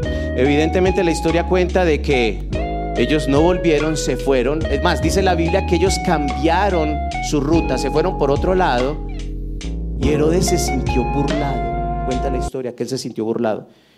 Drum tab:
HH |xxxxxx|xxxxxx|xxxxxx|xxxxxx|
SD |---r--|---r--|---r--|---r--|
BD |o-o---|o-o--o|o-o---|o-o---|

HH |x-xx-x|
SD |---o--|
BD |o-o---|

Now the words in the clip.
Evidentemente la historia cuenta de que ellos no volvieron, se fueron. Es más, dice la Biblia que ellos cambiaron su ruta, se fueron por otro lado y Herodes se sintió burlado. Cuenta la historia que él se sintió burlado.